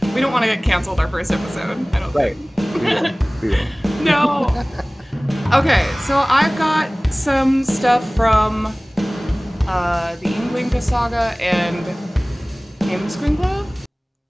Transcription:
0.02 snare loud
0.02 open hi-hat medium
0.66 kick loud
0.66 open hi-hat medium
0.98 kick medium
1.30 snare loud
1.30 open hi-hat medium
1.93 kick loud
1.93 open hi-hat medium
2.58 snare loud
2.58 open hi-hat medium
3.20 kick loud
3.20 open hi-hat medium
3.53 kick medium
3.84 snare loud
3.84 open hi-hat medium
4.48 kick loud
4.48 open hi-hat medium
5.13 high tom medium
5.29 snare medium
5.45 mid tom loud
5.61 floor tom medium
5.77 kick loud
5.77 crash loud
6.09 open hi-hat medium
6.41 snare loud
6.41 open hi-hat medium
6.73 open hi-hat soft
7.05 kick loud
7.05 open hi-hat medium
7.37 open hi-hat medium
7.68 snare loud
7.68 open hi-hat medium
8.01 open hi-hat medium
8.17 kick medium
8.33 kick loud
8.33 open hi-hat medium
8.65 open hi-hat medium
8.97 snare loud
8.97 open hi-hat medium
9.29 kick medium
9.29 open hi-hat medium
9.61 kick loud
9.61 open hi-hat medium
9.93 open hi-hat medium
10.25 snare loud
10.25 open hi-hat medium
10.57 open hi-hat medium
10.72 kick medium
10.88 kick loud
10.88 open hi-hat medium
11.21 open hi-hat medium
11.52 snare loud
11.52 open hi-hat medium
11.85 open hi-hat medium
12.16 kick loud
12.16 open hi-hat medium
12.49 open hi-hat medium
12.81 snare loud
12.81 open hi-hat medium
13.12 open hi-hat medium
13.27 kick medium
13.43 kick loud
13.43 open hi-hat medium
13.76 open hi-hat medium

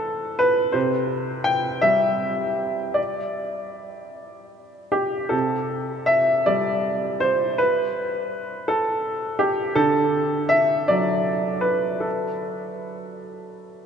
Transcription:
0.00 0.75 E3 soft
0.00 0.39 A4 medium
0.00 0.39 B4 medium
0.39 0.75 B4 medium
0.72 2.92 C3 soft
0.72 1.45 C5 soft
1.44 1.82 G5 medium
1.82 5.32 G3 soft
1.82 2.96 E5 medium
2.94 4.92 D5 soft
4.92 5.31 G4 soft
5.29 7.55 C3 soft
5.29 6.08 A4 soft
6.06 6.46 E5 medium
6.46 9.77 G3 soft
6.46 7.22 D5 medium
7.20 7.59 C5 medium
7.58 8.68 B4 medium
8.68 9.40 A4 medium
9.39 9.77 G4 medium
9.75 11.99 D3 soft
9.75 10.51 A4 medium
10.49 10.87 E5 medium
10.88 13.85 F#3 soft
10.88 11.64 D5 medium
11.61 12.03 B4 soft
12.00 13.23 A4 soft

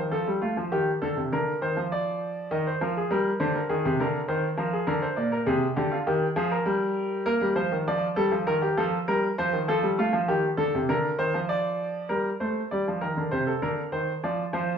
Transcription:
0.00 0.11 D#3 medium
0.11 0.26 F3 medium
0.11 0.30 A4 medium
0.27 0.41 G3 medium
0.42 0.56 A3 soft
0.42 0.60 F4 medium
0.57 0.71 F3 medium
0.72 0.90 D#3 medium
0.72 0.90 G4 medium
1.02 1.16 D3 medium
1.02 1.20 A4 medium
1.16 1.31 C3 soft
1.32 1.51 D3 medium
1.32 1.51 A#4 medium
1.62 1.76 D#3 medium
1.62 1.80 C5 medium
1.77 2.49 F3 medium
1.92 2.50 D5 medium
2.51 2.70 D#3 medium
2.51 2.65 D#5 medium
2.67 2.81 C5 medium
2.81 2.99 F3 medium
2.81 2.95 A#4 medium
2.97 3.11 G#4 medium
3.10 3.29 G3 medium
3.10 3.29 A#4 medium
3.40 3.58 D3 medium
3.40 3.54 C5 medium
3.55 3.69 A#4 medium
3.69 3.84 D#3 medium
3.69 3.88 G#4 medium
3.85 4.00 C3 medium
4.00 4.18 D3 medium
4.00 4.19 A#4 medium
4.28 4.47 D#3 medium
4.28 4.47 C5 medium
4.57 4.76 F3 medium
4.57 4.73 A#4 medium
4.73 4.88 G#4 medium
4.87 5.06 D3 medium
4.87 5.02 A#4 medium
5.02 5.17 C5 medium
5.17 5.36 A#2 medium
5.17 5.32 D5 medium
5.32 5.47 A#4 medium
5.46 5.65 C3 medium
5.46 5.65 G#4 medium
5.76 5.95 D3 medium
5.76 5.91 G4 medium
5.92 6.06 F4 medium
6.06 6.25 D#3 medium
6.06 6.25 G4 medium
6.36 6.55 F3 medium
6.36 6.51 G#4 medium
6.51 7.24 A#4 medium
6.66 7.25 G3 medium
7.26 7.41 A#3 medium
7.26 7.45 A#4 medium
7.41 7.56 G3 medium
7.56 7.71 F3 medium
7.56 7.75 C5 medium
7.72 7.87 D#3 medium
7.88 8.06 F3 medium
7.88 8.06 D5 medium
8.16 8.31 G3 medium
8.16 8.35 A4 medium
8.32 8.47 F3 medium
8.47 8.66 D#3 medium
8.47 8.62 A#4 medium
8.62 8.77 G4 medium
8.77 8.96 F3 medium
8.77 8.96 A4 medium
9.08 9.26 G3 medium
9.08 9.27 A#4 medium
9.38 9.53 F3 medium
9.38 9.57 C5 medium
9.53 9.67 D#3 medium
9.68 9.83 F3 medium
9.68 9.87 A4 medium
9.82 9.97 G3 medium
9.98 10.13 A3 medium
9.98 10.17 F4 medium
10.12 10.28 F3 medium
10.28 10.47 D#3 medium
10.28 10.47 G4 medium
10.57 10.73 D3 medium
10.57 10.76 A4 medium
10.74 10.89 C3 medium
10.88 11.07 D3 medium
10.88 11.08 A#4 medium
11.18 11.34 D#3 medium
11.18 11.38 C5 medium
11.34 12.08 F3 medium
11.49 12.09 D5 medium
12.09 12.29 G3 medium
12.09 12.29 A#4 medium
12.40 12.59 A3 medium
12.40 12.59 C5 medium
12.71 12.86 G3 medium
12.71 12.90 D5 medium
12.88 13.02 F3 medium
13.01 13.16 D#3 medium
13.01 13.20 A#4 medium
13.17 13.31 D3 medium
13.31 13.51 C3 medium
13.31 13.46 C5 medium
13.47 13.61 A4 medium
13.62 13.81 D3 medium
13.62 13.81 A#4 medium
13.92 14.11 D#3 medium
13.92 14.11 C5 medium
14.24 14.42 F3 medium
14.24 14.42 D5 medium
14.53 14.72 F3 medium
14.53 14.72 C5 medium

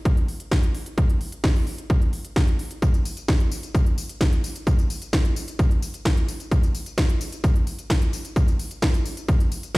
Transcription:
0.05 kick loud
0.05 closed hi-hat medium
0.17 closed hi-hat medium
0.28 open hi-hat loud
0.40 closed hi-hat medium
0.52 kick loud
0.52 snare loud
0.52 closed hi-hat medium
0.63 closed hi-hat medium
0.75 open hi-hat loud
0.86 closed hi-hat medium
0.98 kick loud
0.98 closed hi-hat medium
1.09 closed hi-hat medium
1.21 open hi-hat loud
1.32 closed hi-hat medium
1.44 kick loud
1.44 snare loud
1.44 closed hi-hat medium
1.55 open hi-hat medium
1.67 open hi-hat loud
1.78 closed hi-hat medium
1.90 kick loud
1.90 closed hi-hat medium
2.02 closed hi-hat medium
2.13 open hi-hat loud
2.25 closed hi-hat medium
2.36 kick loud
2.36 snare loud
2.36 closed hi-hat medium
2.48 closed hi-hat medium
2.59 open hi-hat loud
2.71 closed hi-hat medium
2.82 kick loud
2.82 closed hi-hat medium
2.82 tambourine soft
2.94 closed hi-hat medium
2.94 tambourine soft
3.05 open hi-hat loud
3.05 tambourine medium
3.17 closed hi-hat medium
3.17 tambourine soft
3.28 kick loud
3.28 snare loud
3.28 closed hi-hat medium
3.28 tambourine soft
3.40 closed hi-hat medium
3.52 open hi-hat loud
3.52 tambourine medium
3.63 closed hi-hat medium
3.63 tambourine soft
3.75 kick loud
3.75 closed hi-hat medium
3.75 tambourine soft
3.86 closed hi-hat medium
3.98 open hi-hat loud
3.98 tambourine medium
4.09 closed hi-hat medium
4.09 tambourine soft
4.21 kick loud
4.21 snare loud
4.21 closed hi-hat medium
4.21 tambourine soft
4.32 closed hi-hat medium
4.44 open hi-hat loud
4.44 tambourine medium
4.56 closed hi-hat medium
4.56 tambourine soft
4.67 kick loud
4.67 closed hi-hat medium
4.67 tambourine soft
4.79 closed hi-hat medium
4.79 tambourine soft
4.90 open hi-hat loud
4.90 tambourine medium
5.02 closed hi-hat medium
5.02 tambourine soft
5.13 kick loud
5.13 snare loud
5.13 closed hi-hat medium
5.13 tambourine soft
5.25 closed hi-hat medium
5.36 open hi-hat loud
5.36 tambourine medium
5.48 closed hi-hat medium
5.48 tambourine soft
5.59 kick loud
5.59 closed hi-hat medium
5.59 tambourine soft
5.71 closed hi-hat medium
5.82 open hi-hat loud
5.82 tambourine medium
5.94 closed hi-hat medium
5.94 tambourine soft
6.05 kick loud
6.05 snare loud
6.05 closed hi-hat medium
6.05 tambourine soft
6.17 closed hi-hat medium
6.28 open hi-hat loud
6.28 tambourine medium
6.40 closed hi-hat medium
6.40 tambourine soft
6.51 kick loud
6.51 closed hi-hat medium
6.51 tambourine soft
6.63 closed hi-hat medium
6.63 tambourine soft
6.75 open hi-hat loud
6.75 tambourine medium
6.86 closed hi-hat medium
6.86 tambourine soft
6.98 kick loud
6.98 snare loud
6.98 closed hi-hat medium
6.98 tambourine soft
7.09 closed hi-hat medium
7.21 open hi-hat loud
7.21 tambourine medium
7.32 closed hi-hat medium
7.32 tambourine soft
7.44 kick loud
7.44 closed hi-hat medium
7.44 tambourine soft
7.55 closed hi-hat medium
7.67 open hi-hat loud
7.67 tambourine medium
7.79 closed hi-hat medium
7.79 tambourine soft
7.90 kick loud
7.90 snare loud
7.90 closed hi-hat medium
7.90 tambourine soft
8.02 closed hi-hat medium
8.13 open hi-hat loud
8.13 tambourine medium
8.25 closed hi-hat medium
8.25 tambourine soft
8.36 kick loud
8.36 closed hi-hat medium
8.36 tambourine soft
8.48 closed hi-hat medium
8.48 tambourine soft
8.59 open hi-hat loud
8.59 tambourine medium
8.71 closed hi-hat medium
8.71 tambourine soft
8.82 kick loud
8.82 snare loud
8.82 closed hi-hat medium
8.82 tambourine soft
8.94 closed hi-hat medium
8.94 tambourine soft
9.06 open hi-hat loud
9.06 tambourine medium
9.17 closed hi-hat medium
9.17 tambourine soft
9.28 kick loud
9.28 closed hi-hat medium
9.28 tambourine soft
9.40 closed hi-hat medium
9.40 tambourine soft
9.52 open hi-hat loud
9.52 tambourine medium
9.63 closed hi-hat medium
9.63 tambourine soft

